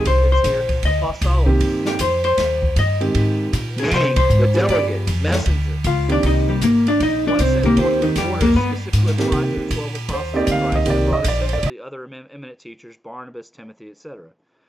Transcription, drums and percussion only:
0.05 kick soft
0.05 ride medium
0.44 kick soft
0.44 hi-hat pedal soft
0.44 ride medium
0.69 kick soft
0.69 ride soft
0.83 kick soft
0.83 ride medium
1.21 kick soft
1.21 hi-hat pedal soft
1.21 ride medium
1.47 kick medium
1.60 kick soft
1.60 ride medium
1.85 snare soft
1.99 kick soft
1.99 hi-hat pedal medium
1.99 ride medium
2.24 ride soft
2.38 kick soft
2.38 snare soft
2.38 ride medium
2.62 kick medium
2.76 kick soft
2.76 hi-hat pedal soft
2.76 ride medium
3.01 ride soft
3.15 kick soft
3.15 ride medium
3.53 kick soft
3.53 hi-hat pedal medium
3.53 ride medium
3.78 ride soft
3.91 kick soft
3.91 ride medium
4.16 kick medium
4.16 ride medium
4.30 hi-hat pedal soft
4.55 ride soft
4.69 kick soft
4.69 ride medium
5.07 kick soft
5.07 hi-hat pedal soft
5.07 ride medium
5.32 snare soft
5.32 ride soft
5.46 kick soft
5.46 ride medium
5.84 kick soft
5.84 hi-hat pedal medium
5.84 ride medium
6.09 ride soft
6.23 kick soft
6.23 ride medium
6.61 kick soft
6.61 hi-hat pedal medium
6.61 ride medium
6.87 ride soft
7.00 kick soft
7.00 ride medium
7.39 kick soft
7.39 hi-hat pedal soft
7.39 ride medium
7.63 kick soft
7.63 ride soft
7.77 kick soft
7.77 ride medium
8.02 ride soft
8.16 kick soft
8.16 snare soft
8.16 hi-hat pedal medium
8.16 ride medium
8.41 kick medium
8.41 ride medium
8.55 kick soft
8.93 kick soft
8.93 hi-hat pedal soft
8.93 ride medium
9.07 snare soft
9.18 snare soft
9.18 ride soft
9.32 kick soft
9.32 ride medium
9.70 kick soft
9.70 hi-hat pedal soft
9.70 ride medium
9.95 ride soft
10.09 kick soft
10.09 ride medium
10.47 kick soft
10.47 hi-hat pedal medium
10.47 ride medium
10.72 kick soft
10.72 ride soft
10.86 kick soft
10.86 ride medium
11.11 kick soft
11.24 kick soft
11.24 hi-hat pedal medium
11.24 ride medium
11.49 ride soft
11.63 kick soft
11.63 ride medium

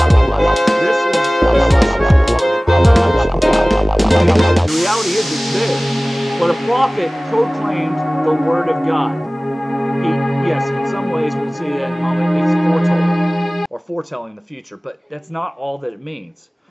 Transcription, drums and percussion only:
0.10 kick loud
0.10 closed hi-hat medium
0.56 closed hi-hat medium
0.67 snare loud
0.67 closed hi-hat medium
1.13 snare soft
1.13 closed hi-hat medium
1.24 closed hi-hat soft
1.70 kick medium
1.70 closed hi-hat medium
1.82 snare loud
1.82 closed hi-hat soft
2.10 kick loud
2.28 closed hi-hat medium
2.39 closed hi-hat medium
2.85 kick loud
2.85 closed hi-hat medium
2.96 snare loud
2.96 closed hi-hat medium
3.42 closed hi-hat medium
3.53 snare medium
3.53 closed hi-hat soft
3.71 snare medium
3.99 snare medium
3.99 closed hi-hat medium
4.01 snare medium
4.05 snare soft
4.07 snare soft
4.09 snare soft
4.11 snare soft
4.11 closed hi-hat medium
4.16 snare soft
4.20 snare soft
4.28 snare medium
4.29 snare medium
4.35 snare medium
4.39 snare medium
4.56 snare medium
4.56 closed hi-hat medium
4.68 crash medium

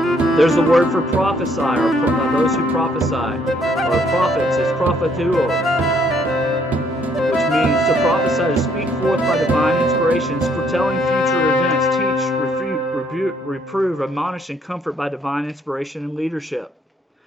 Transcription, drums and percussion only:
0.19 riq medium
0.19 frame drum medium
0.51 riq medium
0.66 frame drum medium
0.82 riq medium
0.82 frame drum soft
1.13 riq medium
1.13 frame drum medium
1.45 riq medium
1.60 frame drum medium
1.76 riq medium
1.76 frame drum soft
2.07 riq medium
2.07 frame drum loud
2.22 riq soft
2.38 riq medium
2.38 frame drum soft
2.54 frame drum medium
2.69 riq medium
2.85 riq soft
2.85 frame drum soft
3.01 frame drum loud
3.47 frame drum medium
3.63 frame drum soft
3.94 frame drum medium
4.40 frame drum medium
4.55 frame drum soft
4.86 frame drum medium
5.33 frame drum medium
5.49 frame drum soft
5.79 frame drum loud
5.94 frame drum soft
6.10 frame drum soft
6.25 frame drum medium
6.41 frame drum soft
6.56 frame drum soft
6.72 riq medium
6.72 frame drum medium
7.03 riq medium
7.18 frame drum medium
7.33 riq medium
7.33 frame drum soft
7.64 riq medium
7.64 frame drum loud
7.95 riq medium
8.10 frame drum medium
8.26 riq medium
8.26 frame drum soft
8.56 riq medium
8.56 frame drum medium
8.87 riq medium
9.03 frame drum medium
9.18 riq medium
9.18 frame drum soft
9.49 riq medium
9.49 frame drum medium
9.64 riq soft
9.80 riq medium
9.80 frame drum soft
9.95 frame drum medium
10.11 riq medium
10.41 riq medium
10.41 frame drum medium

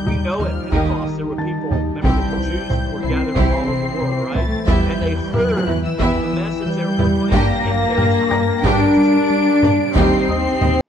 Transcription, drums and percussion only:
0.07 taiko mid medium
0.72 taiko medium
1.72 taiko mid soft
2.04 taiko loud
2.70 taiko mid medium
3.36 taiko medium
4.35 taiko mid soft
4.68 taiko loud
5.34 taiko mid medium
6.00 taiko medium
6.99 taiko mid medium
7.32 taiko loud
7.98 taiko mid medium
8.64 taiko medium
9.63 taiko mid medium
9.96 taiko loud
10.61 taiko mid medium

